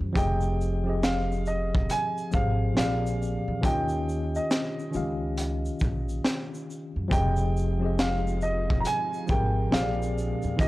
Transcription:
Already playing: tine electric piano C5
0.00 upright bass F#2
0.13 upright bass F1, tine electric piano F3 C4 G4, upright piano G5, kick, closed hi-hat, shaker
0.17 tine electric piano G#4 D#5
0.41 shaker
0.61 shaker
0.84 tine electric piano F3 C4 G4
0.88 tine electric piano G#4 D#5
1.03 upright piano F5, snare, closed hi-hat, shaker
1.32 shaker
1.46 upright piano D#5, shaker
1.75 kick
1.90 upright piano G#5, closed hi-hat, shaker
2.18 shaker
2.31 upright bass G#1, tine electric piano F3 C4 G4, upright piano F5, kick, shaker
2.35 tine electric piano G#4 C5
2.74 upright bass A#1, tine electric piano A#2 F3 C4 G4, snare
2.78 tine electric piano G#4 D5, upright piano F5, closed hi-hat, shaker
3.07 shaker
3.22 shaker
3.48 upright bass E2
3.61 upright bass D#2, tine electric piano D#3 C#4 F4, upright piano G5, kick, closed hi-hat, shaker
3.65 tine electric piano G4 D#5
3.88 shaker
4.09 shaker
4.35 upright piano D#5, shaker
4.51 snare, closed hi-hat, shaker
4.79 shaker
4.91 upright bass C#2, tine electric piano D#3 C#4 F4, shaker
4.95 tine electric piano G4 F5
5.38 closed hi-hat, shaker
5.66 shaker
5.79 upright bass A#1, kick, shaker
6.09 shaker
6.24 snare, closed hi-hat, shaker
6.54 shaker
6.70 shaker
6.96 upright bass F#2
7.08 upright bass F1, tine electric piano F3 C4 G4, string machine F3 G#3 D#4 F4, kick
7.12 tine electric piano G#4 D#5, upright piano G5, closed hi-hat, shaker
7.36 shaker
7.57 shaker
7.80 tine electric piano F3 C4 G4
7.84 tine electric piano G#4 D#5
7.99 upright piano F5, snare, closed hi-hat, shaker
8.27 shaker
8.41 upright piano D#5, shaker
8.70 kick
8.80 upright piano A#5
8.85 upright piano G#5, closed hi-hat, shaker
9.14 shaker
9.27 upright bass G#1, tine electric piano F3 C4 G4, upright piano G5, kick, shaker
9.31 tine electric piano G#4 A#4
9.70 upright bass A#1, tine electric piano A#2 F3 C4 G4, string machine G#3 A#3 D4, upright piano F5, snare
9.74 tine electric piano G#4 C5, closed hi-hat, shaker
9.82 tine electric piano D5
10.02 shaker
10.18 shaker
10.42 upright bass E2, shaker
10.57 upright bass D#2, tine electric piano D#3 C#4 F4, string machine D#3 C#4 F4 G4, upright piano D#5, kick, closed hi-hat, shaker
10.61 tine electric piano G4 D#5

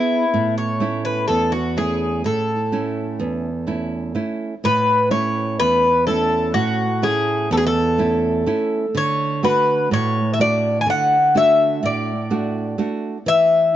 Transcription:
Already playing: nylon-string guitar B3 E4 G#4 B4, bouzouki E4
0.34 nylon-string guitar A2
0.58 bouzouki C#5
0.80 nylon-string guitar A3 C#4 E4
1.05 bouzouki B4
1.28 nylon-string guitar E2, bouzouki A4
1.52 bouzouki F#4
1.77 nylon-string guitar A3 C#4 E4, bouzouki G#4
2.24 nylon-string guitar A2, bouzouki A4
2.72 nylon-string guitar A3 C#4 E4
3.20 nylon-string guitar E2
3.67 nylon-string guitar A3 C#4 E4
4.15 nylon-string guitar A3 C#4 E4
4.64 nylon-string guitar A2, bouzouki B4
5.11 nylon-string guitar A3 C#4 E4, bouzouki C#5
5.60 nylon-string guitar E2, bouzouki B4
6.07 nylon-string guitar A3 C#4 E4, bouzouki A4
6.54 nylon-string guitar A2, bouzouki F#4
7.02 nylon-string guitar A3 C#4 E4, bouzouki G#4
7.51 nylon-string guitar E2, bouzouki A4
7.57 bouzouki G#4
7.67 bouzouki A4
7.98 nylon-string guitar A3 C#4 E4
8.46 nylon-string guitar A3 C#4 E4
8.95 nylon-string guitar D3, bouzouki C#5
9.43 nylon-string guitar A3 D4 F#4, bouzouki B4
9.91 nylon-string guitar A2, bouzouki C#5
10.34 bouzouki E5
10.39 nylon-string guitar A3 D4 F#4, bouzouki D5
10.81 bouzouki G#5
10.86 nylon-string guitar D3, bouzouki F#5
11.35 nylon-string guitar A3 D4 F#4, bouzouki E5
11.83 nylon-string guitar A2, bouzouki D5
12.30 nylon-string guitar A3 D4 F#4
12.78 nylon-string guitar A3 D4 F#4
13.26 nylon-string guitar E3, bouzouki E5

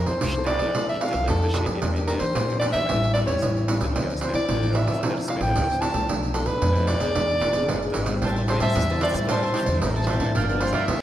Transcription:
Already playing: nylon-string guitar F3
0.06 upright bass F3, nylon-string guitar C4 E4 A4, soprano saxophone C5, pandeiro
0.21 upright bass C2, nylon-string guitar C3, pandeiro
0.35 nylon-string guitar C4 E4 A4, pandeiro
0.46 soprano saxophone D5, pandeiro
0.59 upright bass F3, nylon-string guitar C4 E4 A4, pandeiro
0.75 nylon-string guitar F3 C4 E4 A4, pandeiro
0.89 soprano saxophone E5, pandeiro
1.01 nylon-string guitar C4 E4 A4, soprano saxophone F5, pandeiro
1.13 upright bass C2, pandeiro
1.28 upright bass F2, nylon-string guitar C3, soprano saxophone A4, pandeiro
1.42 nylon-string guitar C4 E4 A4, pandeiro
1.54 pandeiro
1.66 upright bass F3, nylon-string guitar A#3 D4 G4, pandeiro
1.82 upright bass E2, nylon-string guitar E3, pandeiro
1.96 nylon-string guitar A#3 D4 G4, pandeiro
2.07 soprano saxophone A#4, pandeiro
2.19 upright bass E3, soprano saxophone C5, pandeiro
2.35 upright bass A#2, nylon-string guitar E3 A#3 D4 G4, pandeiro
2.50 pandeiro
2.59 soprano saxophone D5, pandeiro
2.73 upright bass E3, soprano saxophone E5, pandeiro
2.89 upright bass A1, nylon-string guitar A2 G3 C#4 E4, pandeiro
3.04 pandeiro
3.13 soprano saxophone D5, pandeiro
3.27 upright bass E2, nylon-string guitar G3 C#4 E4, soprano saxophone C#5, pandeiro
3.42 upright bass A1, nylon-string guitar E3, pandeiro
3.57 pandeiro
3.68 nylon-string guitar G3 C#4 E4, pandeiro
3.81 upright bass C#2, pandeiro
3.96 upright bass D2, nylon-string guitar D3 F3 C4 E4, pandeiro
4.10 pandeiro
4.21 soprano saxophone C5, pandeiro
4.33 upright bass D3, nylon-string guitar F3 C4 E4, soprano saxophone D5, pandeiro
4.49 upright bass A1, nylon-string guitar A2, pandeiro
4.63 nylon-string guitar F3 C4 E4, pandeiro
4.75 soprano saxophone E5, pandeiro
4.87 upright bass D3, pandeiro
5.03 nylon-string guitar D3 F3 C4 E4, pandeiro
5.17 pandeiro
5.28 nylon-string guitar F3 C4 E4, soprano saxophone F5, pandeiro
5.40 upright bass A1, soprano saxophone G5, pandeiro
5.55 upright bass D2, nylon-string guitar A2, pandeiro
5.70 nylon-string guitar F3 C4 E4, pandeiro
5.81 soprano saxophone A5, pandeiro
5.94 upright bass C2, nylon-string guitar F3 A3 D4, pandeiro
6.09 upright bass B1, nylon-string guitar B2, pandeiro
6.23 pandeiro
6.34 soprano saxophone A4, pandeiro
6.46 upright bass B2, nylon-string guitar F3 A3 D4, soprano saxophone B4, pandeiro
6.61 upright bass F2, nylon-string guitar B2, pandeiro
6.76 nylon-string guitar F3 A3 D4, pandeiro
6.87 soprano saxophone D5, pandeiro
7.00 upright bass D2, nylon-string guitar B3 D4 G#4, pandeiro
7.15 upright bass E2, nylon-string guitar E3, pandeiro
7.30 pandeiro
7.41 upright bass E1, pandeiro
7.53 nylon-string guitar B3 D4 G#4, pandeiro
7.69 upright bass F#1, nylon-string guitar B2, pandeiro
7.83 nylon-string guitar B3 D4 G#4, pandeiro
7.94 upright bass G#1, pandeiro
8.06 nylon-string guitar G3 C4 E4, pandeiro
8.22 upright bass A1, nylon-string guitar A2, cavaquinho G4 C5 E5 A5, pandeiro
8.36 pandeiro
8.48 cavaquinho G4 C5 E5 A5, soprano saxophone C5, pandeiro
8.60 upright bass A2, nylon-string guitar G3 C4 E4, cavaquinho G4 C5 E5 A5, soprano saxophone E5, pandeiro
8.75 upright bass E2, pandeiro
8.90 nylon-string guitar G3 C4 E4, cavaquinho C5 E5 A5, pandeiro
9.01 cavaquinho G4 C5 E5 A5, soprano saxophone D5, pandeiro
9.14 upright bass A2, nylon-string guitar G3 C4 E4, cavaquinho C5 E5 A5, pandeiro
9.29 nylon-string guitar A2 G3 C4 E4, cavaquinho G4 C5 E5 A5, soprano saxophone C5, pandeiro
9.42 cavaquinho G4 C5 E5 A5, pandeiro
9.54 nylon-string guitar G3 C4 E4, cavaquinho G4 C5 E5 A5, pandeiro
9.66 upright bass E2, pandeiro
9.82 upright bass A1, nylon-string guitar E3, pandeiro
9.96 nylon-string guitar G3 C4 E4, cavaquinho C5 E5 A5, pandeiro
10.07 cavaquinho G4 C5 E5 A5, pandeiro
10.20 upright bass A2, nylon-string guitar F3 A#3 D4, cavaquinho C5 E5 A5, pandeiro
10.35 upright bass G1, nylon-string guitar G2, cavaquinho F4 A#4 D5 G5, pandeiro
10.49 nylon-string guitar F3 A#3 D4, pandeiro
10.61 cavaquinho F4 A#4 D5 G5, soprano saxophone C5, pandeiro
10.73 upright bass G2, cavaquinho F4 A#4 D5 G5, soprano saxophone E5, pandeiro
10.88 upright bass D2, nylon-string guitar D3 F3 A#3 D4, pandeiro

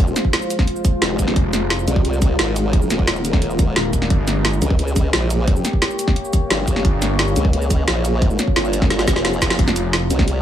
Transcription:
Already playing: wobble bass G#1, ambient pad G#3 F4 C5
0.08 shaker
0.16 snare, closed hi-hat, shaker
0.25 kick
0.33 snare, closed hi-hat
0.42 shaker
0.50 closed hi-hat, shaker
0.59 kick, snare
0.67 closed hi-hat
0.76 shaker
0.85 kick, closed hi-hat, shaker
1.02 wobble bass F1, snare, closed hi-hat
1.19 wobble bass F1, kick, open hi-hat, shaker
1.28 snare
1.36 detuned saw bass F1, ambient pad A#4, kick, closed hi-hat
1.53 snare, closed hi-hat, shaker
1.70 snare, closed hi-hat
1.79 shaker
1.88 wobble bass C2, closed hi-hat, shaker
1.96 kick
2.05 closed hi-hat
2.13 shaker
2.22 kick, closed hi-hat, shaker
2.39 wobble bass G#1, snare, closed hi-hat
2.56 open hi-hat, shaker
2.73 kick, closed hi-hat
2.82 shaker
2.90 wobble bass D#1, snare, closed hi-hat, shaker
2.99 kick
3.07 snare, closed hi-hat
3.16 shaker
3.25 closed hi-hat, shaker
3.33 kick, snare
3.42 closed hi-hat
3.50 shaker
3.59 kick, closed hi-hat, shaker
3.76 detuned saw bass D#1, snare, closed hi-hat
3.93 kick, open hi-hat, shaker
4.02 snare
4.10 detuned saw bass G1, ambient pad A#3 G4 C#5, kick, closed hi-hat
4.27 snare, closed hi-hat, shaker
4.45 snare, closed hi-hat
4.53 shaker
4.62 wobble bass C#2, closed hi-hat, shaker
4.70 kick
4.79 closed hi-hat
4.88 shaker
4.96 kick, closed hi-hat, shaker
5.13 wobble bass A#1, snare, closed hi-hat
5.30 open hi-hat, shaker
5.48 kick, closed hi-hat
5.56 shaker
5.65 snare, closed hi-hat, shaker
5.73 kick
5.82 snare, closed hi-hat
5.90 shaker
5.99 closed hi-hat, shaker
6.08 kick, snare
6.16 closed hi-hat
6.25 shaker
6.33 kick, closed hi-hat, shaker
6.50 wobble bass G1, snare, closed hi-hat
6.68 wobble bass G1, kick, open hi-hat, shaker
6.76 snare
6.85 detuned saw bass G1, ambient pad F4, kick, closed hi-hat
7.02 snare, closed hi-hat, shaker
7.19 snare, closed hi-hat
7.28 shaker
7.36 wobble bass C#2, closed hi-hat, shaker
7.45 kick
7.53 closed hi-hat
7.62 shaker
7.70 kick, closed hi-hat, shaker
7.88 wobble bass A#1, snare, closed hi-hat
8.05 open hi-hat, shaker
8.22 kick, closed hi-hat
8.30 shaker
8.39 snare, closed hi-hat, shaker
8.48 kick
8.56 wobble bass G1, snare, closed hi-hat
8.65 shaker
8.73 closed hi-hat, shaker
8.82 kick, snare
8.90 snare, closed hi-hat
8.99 snare, shaker
9.08 wobble bass F1, kick, snare, closed hi-hat, shaker
9.16 snare
9.25 snare, closed hi-hat
9.33 shaker
9.42 wobble bass F1, kick, snare, open hi-hat, shaker
9.50 snare
9.59 detuned saw bass F1, ambient pad G#3 F4 C5, kick, closed hi-hat
9.68 snare, shaker
9.76 closed hi-hat, shaker
9.93 snare, closed hi-hat
10.10 wobble bass C2, closed hi-hat, shaker
10.19 kick, snare
10.28 closed hi-hat

